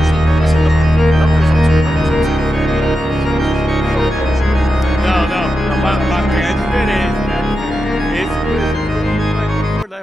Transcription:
Already playing: D#1 D#2
0.11 D#5
0.26 D#4 C#5
0.40 A#3 D#5
0.54 D#4 A#4
0.69 A#2 A#5
0.82 D#5
0.96 A#3 A#4
1.11 D#4 G5
1.26 D#5
1.40 D#4 C#5
1.53 A#3 D#5
1.68 D#4 A#4
1.81 C#1 C#2 A#5
1.95 D#5
2.09 A#3 A#4
2.23 D#4 G5
2.37 D#5
2.52 D#4 C#5
2.66 A#3 D#5
2.80 D#4 A#4
2.95 C#1 C#2 A#5
3.09 D#5
3.24 A#3 A#4
3.38 D#4 G5
3.53 D#5
3.67 D#4 C#5
3.81 A#3 D#5
3.96 D#4 A#4
4.10 C1 C2 G#5
4.25 D#5
4.39 G#3 G#4
4.54 D#4 G#5
4.67 D#5
4.82 D#4 C#5
4.97 G#3 D#5
5.11 D#4 G#4
5.26 C1 C2 G#5
5.41 D#5
5.55 G#3 G#4
5.70 D#4 G#5
5.84 D#5
5.99 D#4 C#5
6.12 G#3 D#5
6.27 D#4 G#4
6.41 C#1 C#2 G#5
6.56 F5
6.70 G#3 G#4
6.84 G#5
6.99 F5
7.14 D#5
7.27 G#3 F5
7.42 G#4
7.56 D1 D2 A#5
7.70 F5
7.84 A#3 A#4
7.98 G#5
8.13 D#1 D#2 A#5
8.29 D#5
8.43 A#3 A#4
8.57 D#4 G5
8.73 G#1 G#2 C6
8.88 D#5
9.03 G#3 C5
9.18 D#4 G#5
9.33 D#5
9.48 D#4 C#5
9.63 G#3 D#5
9.77 D#4 C5

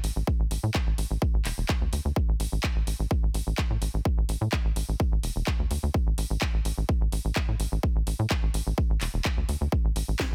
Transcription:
0.04 A1, open hi-hat
0.16 A1
0.27 kick
0.40 A1
0.51 A1, open hi-hat
0.63 A2
0.74 kick, clap
0.87 A1
0.98 A1, open hi-hat
1.11 A1
1.22 kick
1.34 A1
1.45 E1, clap, open hi-hat
1.58 E1
1.69 kick, clap
1.81 D2
1.93 D2, open hi-hat
2.05 D2
2.16 kick
2.29 A1
2.40 A1, open hi-hat
2.52 A1
2.63 kick, clap
2.76 A1
2.87 A1, open hi-hat
2.99 A1
3.11 kick
3.23 A1
3.34 A1, open hi-hat
3.47 A1
3.58 kick, clap
3.70 A2
3.82 A1, open hi-hat
3.94 A1
4.05 kick
4.18 A1
4.29 A1, open hi-hat
4.41 A2
4.52 kick, clap
4.65 A1
4.76 A1, open hi-hat
4.89 A1
5.00 kick
5.12 A1
5.23 E1, open hi-hat
5.36 E1
5.47 kick, clap
5.59 D2
5.71 D2, open hi-hat
5.83 D2
5.94 kick
6.07 A1
6.18 A1, open hi-hat
6.30 A1
6.41 kick, clap
6.54 A1
6.65 A1, open hi-hat
6.78 A1
6.89 kick
7.01 A1
7.12 A1, open hi-hat
7.25 A1
7.36 kick, clap
7.48 A2
7.60 A1, open hi-hat
7.72 A1
7.83 kick
7.96 A1
8.07 A1, open hi-hat
8.19 A2
8.30 kick, clap
8.43 A1
8.54 A1, open hi-hat
8.67 A1
8.78 kick
8.90 A1
9.01 E1, clap, open hi-hat
9.14 E1
9.25 kick, clap
9.37 D2
9.49 D2, open hi-hat
9.61 D2
9.72 kick
9.85 A1
9.96 A1, open hi-hat
10.08 A1
10.19 kick, snare, clap

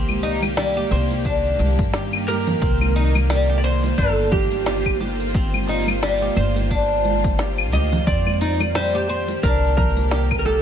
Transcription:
Already playing: C2 D#3 A#3 C4 G4
0.09 high conga, cabasa, claves
0.23 D#4, open hi-hat
0.42 open hi-hat, muted conga, high conga, cabasa, claves
0.57 G3, snare, open hi-hat, cabasa
0.76 G4, high conga, cabasa
0.91 C2 C5, open hi-hat
1.11 open hi-hat, muted conga, cabasa
1.25 D4, kick, open hi-hat, cabasa
1.46 cabasa
1.59 C2, open hi-hat, high conga
1.79 G2, kick, open hi-hat, cabasa
1.94 G4, snare, open hi-hat, cabasa
2.13 cabasa, claves
2.28 G4 A#4, muted conga
2.47 open hi-hat, low conga, cabasa
2.62 C2 C4 F4 C5, kick, open hi-hat, cabasa
2.81 high conga, cabasa, claves
2.96 D#4, open hi-hat
3.15 open hi-hat, muted conga, high conga, cabasa, claves
3.30 G3, snare, open hi-hat, cabasa
3.49 G4, high conga, cabasa
3.58 D5
3.64 C5, open hi-hat
3.83 open hi-hat, muted conga, cabasa
3.98 G1 D4 A4, kick, open hi-hat, cabasa
4.19 cabasa
4.32 G4, kick, muted conga, low conga
4.51 open hi-hat, muted conga, cabasa
4.66 G4, snare, open hi-hat, cabasa
4.86 kick, cabasa, claves
5.00 G4, muted conga
5.20 open hi-hat, cabasa
5.35 C4, kick, open hi-hat, cabasa
5.54 high conga, cabasa, claves
5.69 D#4, open hi-hat
5.87 open hi-hat, muted conga, high conga, cabasa, claves
6.03 G3, snare, open hi-hat, cabasa
6.22 G4, high conga, cabasa
6.36 G1 C5, open hi-hat
6.56 open hi-hat, muted conga, cabasa
6.71 D4, kick, open hi-hat, cabasa
6.91 cabasa
7.05 open hi-hat, high conga
7.24 kick, open hi-hat, cabasa
7.39 G4, snare, open hi-hat, cabasa
7.58 cabasa, claves
7.73 D2 G4 D#5, muted conga
7.92 open hi-hat, low conga, cabasa
8.07 F2 D#3 A#3 C4 G4 D5, kick, open hi-hat, cabasa
8.26 high conga, cabasa, claves
8.41 D#4, open hi-hat
8.60 open hi-hat, muted conga, high conga, cabasa, claves
8.75 G3 C5, snare, open hi-hat, cabasa
8.94 G4, high conga, cabasa
9.09 C5, open hi-hat
9.28 open hi-hat, muted conga, cabasa
9.43 C2 D4 A#4, kick, open hi-hat, cabasa
9.64 cabasa
9.77 A#4, kick, muted conga, low conga
9.97 open hi-hat, muted conga, cabasa
10.11 G4, snare, open hi-hat, cabasa
10.31 kick, cabasa, claves
10.39 A#4
10.45 G4 A4, muted conga

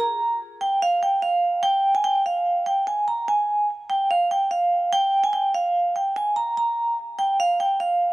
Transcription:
0.00 A#5
0.61 G5
0.82 F5
1.03 G5
1.22 F5
1.63 G5
1.95 G#5
2.04 G5
2.26 F5
2.66 G5
2.87 G#5
3.08 A#5
3.28 G#5
3.90 G5
4.11 F5
4.31 G5
4.51 F5
4.93 G5
5.24 G#5
5.33 G5
5.55 F5
5.96 G5
6.16 G#5
6.36 A#5
6.57 A#5
7.19 G5
7.40 F5
7.60 G5
7.80 F5

